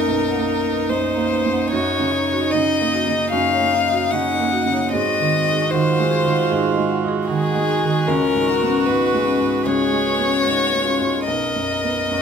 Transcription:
Already playing: B1 F#2 A#3 D#4 A#4
0.08 B1 B4
0.30 F#5
0.36 A#3
0.51 A#5
0.64 D#4
0.70 B4
0.89 F#2 C5 A#5
1.12 A#5
1.18 A#3
1.32 B4
1.46 F#2
1.52 F#5
1.72 F#2 F#4 C#5
2.00 C#3
2.13 D#4
2.27 D#4
2.33 F#4
2.51 C#3 D#5
2.74 D#5
2.81 A#3
2.94 F#4
3.07 C#3
3.13 D#5
3.31 F#2 C#4 F#4 F5
3.53 C#5
3.59 A#3
3.74 D#4
3.87 D#4
3.93 F#4
4.11 C#3 C#4 D#5 F#5
4.33 D#5
4.40 A#3
4.50 D#4 F#4
4.66 C#3
4.72 C#5
4.90 G#2 C4 F#4 G#4 D#5
5.20 D#3
5.46 D#4
5.51 G#4
5.70 D#3 F4 C5 F#5
5.91 F#5
5.99 G#3
6.11 G#4
6.25 D#3
6.31 F#5
6.50 G#2 G#4
6.70 D#5
6.77 G#3
6.90 F#5
7.04 D#4
7.08 G#4
7.28 D#3 D#4 G#4 F#5
7.49 F#5
7.55 G#3
7.69 G#4
7.82 D#3
7.89 D#5
8.07 C#2 C#4 A#4
8.35 G#2
8.48 F#4
8.62 B3
8.68 C#4
8.86 G#2 B4
9.06 B4
9.14 G#3
9.26 C#4
9.41 G#2
9.46 B4
9.65 C#2 C#4 G#4 C#5
9.86 G#4
9.92 G#3
10.06 B4
10.19 B3
10.25 C#4
10.43 G#2 F#4 B4
10.65 B4
10.73 G#3
10.85 C#4 F4
11.01 G#2
11.08 G#4
11.26 B1 D#4 A#4 B4 D#5
11.56 F#2
11.84 B3
11.89 B4
12.10 F#2 F#4 A#5

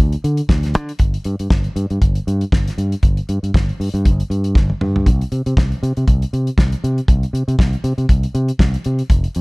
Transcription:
0.00 D2
0.12 closed hi-hat
0.24 D3, closed hi-hat
0.37 closed hi-hat
0.49 D2, kick, snare
0.63 snare, closed hi-hat
0.74 D3, closed hi-hat
0.89 closed hi-hat
0.99 G1, kick, closed hi-hat
1.14 closed hi-hat
1.24 G2, closed hi-hat
1.39 G2, closed hi-hat
1.50 G1, kick, snare
1.64 closed hi-hat
1.76 G2, closed hi-hat
1.90 G2, closed hi-hat
2.02 G1, kick, closed hi-hat
2.15 closed hi-hat
2.27 G2, closed hi-hat
2.41 closed hi-hat
2.52 G1, kick, snare
2.68 snare, closed hi-hat
2.78 G2, closed hi-hat
2.92 closed hi-hat
3.03 G1, kick, closed hi-hat
3.17 closed hi-hat
3.29 G2, closed hi-hat
3.43 G2, closed hi-hat
3.54 G1, kick, snare
3.69 closed hi-hat
3.80 G2, open hi-hat
3.94 G2, closed hi-hat
4.05 G1, kick, closed hi-hat
4.20 closed hi-hat
4.30 G2, closed hi-hat
4.44 closed hi-hat
4.55 G1, kick, snare
4.70 high tom
4.81 G2, mid tom
4.96 floor tom
5.06 C2, kick, closed hi-hat
5.21 closed hi-hat
5.32 C3, closed hi-hat
5.46 C3, closed hi-hat
5.57 C2, kick, snare
5.72 closed hi-hat
5.83 C3, closed hi-hat
5.97 C3, closed hi-hat
6.08 C2, kick, closed hi-hat
6.22 closed hi-hat
6.33 C3, closed hi-hat
6.47 closed hi-hat
6.58 C2, kick, snare
6.72 closed hi-hat
6.84 C3, closed hi-hat
6.98 closed hi-hat
7.08 C2, kick, closed hi-hat
7.23 closed hi-hat
7.33 C3, closed hi-hat
7.48 C3, closed hi-hat
7.59 C2, kick, snare
7.73 closed hi-hat
7.84 C3, closed hi-hat
7.98 C3, closed hi-hat
8.09 C2, kick, closed hi-hat
8.23 closed hi-hat
8.35 C3, closed hi-hat
8.48 closed hi-hat
8.59 C2, kick, snare
8.74 closed hi-hat
8.84 C3, closed hi-hat
8.99 closed hi-hat
9.10 F1, kick, closed hi-hat
9.24 closed hi-hat
9.35 F2, closed hi-hat

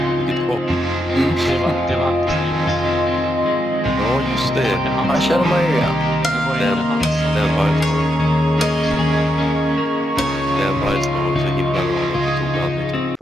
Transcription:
Already playing: C#2 C#3 F3 C4 D#4 F4 G#4 C5 D#5 G#5 C6
0.31 C4
0.68 F1 F2 F3 C4 D#4 G#5 C6
0.73 G#4
1.10 C4
1.29 F1
1.49 F4
1.89 F1 C4
2.27 D#3 F3 C4 D#4 G#4
2.66 F1 C4 D#4 F4 G#4
3.07 C4
3.46 G#3
3.84 C2 C3 G3 A#3 D#4 G4 A#5
3.89 G4
4.25 C4
4.44 C2
4.64 G4
5.04 C2 C4
5.43 D#3 G3 A#3 D#4 G4
5.82 C2 A#3 D#4 G4
6.22 C4 F5
6.61 A#3
7.00 D#2 D#3 A#3 C#4 G#4 D#5 C#6
7.04 G#4
7.40 C#4
7.60 D#2
7.80 G#4 C#5
8.19 D#2 C#4
8.58 D#3 A#3 C#4 G#4 D#5
8.97 D#2 A#3 C#4 G#4
9.38 C#4
9.77 A#3
10.16 C#2 C#3 F3 D#4 F4 C#5 D#5 C6
10.20 G#4
10.56 D#4
10.76 C#2
10.96 F4
11.35 C#2 D#4
11.74 F3 D#4 G#4
12.14 C#2 D#4 F4 G#4
12.54 D#4
12.93 C4

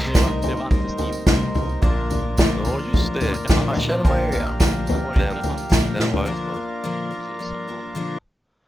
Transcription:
Already playing: C2 C3 G3 A#3 C4 D#4 A#4 C5 D#5 A#5
0.14 C3 G3 A#3 D#4 A#4, kick, snare, floor tom, tambourine
0.42 A#3 D#4 A#4, floor tom, tambourine
0.57 tambourine
0.71 G3 A#3 D#4 A#4, kick, floor tom, tambourine
0.97 G3 A#3 C4 D#4 A#4 D#5, floor tom, tambourine
1.12 tambourine
1.27 C3 G3 A#3 D#4 A#4, kick, snare, floor tom, tambourine
1.41 tambourine
1.54 C2 D#4 A#4, floor tom, tambourine
1.58 A#3
1.69 tambourine
1.81 A#1 A#2 D3 F3 A#3 D4 F4 A#4 D5 A#5, kick, floor tom
2.10 F3 A#3 D4 A#4, floor tom, tambourine
2.37 A#2 D3 F3 A#3 D4 A#4, kick, snare, floor tom, tambourine
2.65 F3 A#3 D4 A#4, floor tom, tambourine
2.79 tambourine
2.93 F3 A#3 D4, kick, floor tom, tambourine
2.97 A#4
3.21 D4 A#4, floor tom, tambourine
3.25 F3 A#3
3.34 tambourine
3.47 A#2 D3 F3 A#3 D4 A#4, kick, snare, floor tom, tambourine
3.62 tambourine
3.75 A#2 F3 A#3 D4 A#4 D5, floor tom
3.80 F3 A#3
3.91 tambourine
4.03 A#1 A#2 D3 F3 A#3 D4 G4 D5 F5 A#5, kick, floor tom, tambourine
4.32 F3 A#3 D4 G4, floor tom, tambourine
4.47 tambourine
4.60 A#2 D3 F3 A#3 D4 G4, kick, snare, floor tom, tambourine
4.86 F3 A#3 D4 G4, floor tom, tambourine
5.13 F3 A#3 D4 G4, kick, floor tom
5.30 tambourine
5.41 F3 A#3 D4 G4, floor tom, tambourine
5.58 tambourine
5.69 A#2 D3 F3 A#3 D4 G4, kick, snare, floor tom, tambourine
5.97 A#2 F3 A#3 D4 G4, snare, tambourine
6.13 floor tom
6.25 A#2 D3 F3 A#3 D4 F4 A#4 D5 A#5
6.54 F3 A#3 D4 A#4
6.84 A#2 D3 F3 A#3 D4 A#4
7.10 F3 A#3 D4 A#4
7.39 F3 A#3 D4 A#4
7.68 F3 A#3 D4 A#4
7.95 A#2 D3 F3 A#3 D4 A#4

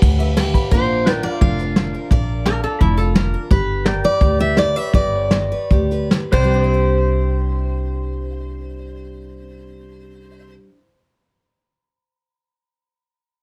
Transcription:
Already playing: G3 D4 G4 B4 D5 G5
0.02 D2 D3, kick, ride
0.19 B4 E5, ride
0.37 B3 G4 G5, snare, ride
0.54 B4 B5, kick, ride
0.71 A#1 A#2 A#3 D4 F4 A#4 C5, kick, closed hi-hat
1.06 A#3 B4 D5 G5, snare, closed hi-hat
1.14 A#4
1.23 F4 A#4 D5
1.33 F5
1.41 F1 F3 D4 F5, kick, closed hi-hat
1.59 F4, closed hi-hat
1.76 A#3, snare, closed hi-hat
1.95 A#4
2.11 A#1 A#2 A#4 D5, kick, closed hi-hat
2.46 A#3 A#4, snare, closed hi-hat
2.64 F4 A4
2.80 F1 F3 D4 E4, kick, closed hi-hat
2.97 F4 A4, closed hi-hat
3.15 A#3 A#4, snare, closed hi-hat
3.34 A#4
3.51 G1 G3 G4 B4, kick, closed hi-hat
3.85 B3 A#4 D5 G5, snare, closed hi-hat
4.04 B4 D5
4.21 D2 D3 G4, kick, closed hi-hat
4.39 B4 E5, closed hi-hat
4.57 B3 D5, snare, closed hi-hat
4.76 B4 E5
4.93 G1 G3 B4 D5, kick, closed hi-hat
5.31 B3, snare, closed hi-hat
5.52 B4
5.70 D2 D3 G4, kick, closed hi-hat
5.91 B4, closed hi-hat
6.11 B3, snare, closed hi-hat
6.32 C2 C3 B4 C5 D5 G5, kick, crash
6.44 G3
6.54 D4 D#5
6.62 E4 C5
6.72 C5 E5

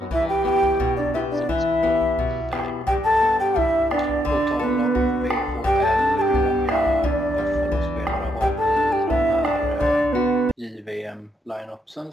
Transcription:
0.11 E3 E4 E5, bombo low
0.29 G4 G5
0.44 B3 E4 G4 G5, bombo low
0.62 bombo low
0.80 B2, bombo low
0.97 D4 D5
1.14 B3 E4 G4 E5
1.32 D4 D5
1.49 E3 E4 E5, bombo low
1.83 B3 E4 G4, bombo low
2.01 bombo low
2.18 B2, bombo low
2.52 B3 E4 G4, bombo rim
2.87 G2 G4 G5, bombo low
3.04 A4 A5
3.21 B3
3.40 G4 G5
3.56 G3 E4 E5, bombo low
3.91 B3 D4 D5, bombo rim
4.09 bombo low
4.25 D3 D4 D5, bombo low
4.59 B3 A4 B4
4.95 F#4, bombo low
5.30 A4, bombo rim
5.47 bombo low
5.64 G2 G4 G5, bombo low
5.83 A4 A5
5.99 D4
6.18 G4 G5 A5
6.34 B3, bombo low
6.69 D4 E4 E5, bombo rim
6.86 bombo low
7.03 E2 D4 D5, bombo low
7.38 G3
7.55 bombo low
7.72 E3, bombo low
8.07 G3, bombo rim, bombo low
8.24 bombo low
8.41 G2 G4 G5, bombo low
8.58 A4 A5
8.76 D4
8.92 G4 G5
9.07 B3 E4 E5, bombo low
9.43 D4 D5, bombo rim
9.63 bombo low
9.77 D3 D4 D5, bombo low
10.12 B3 F#4 B4

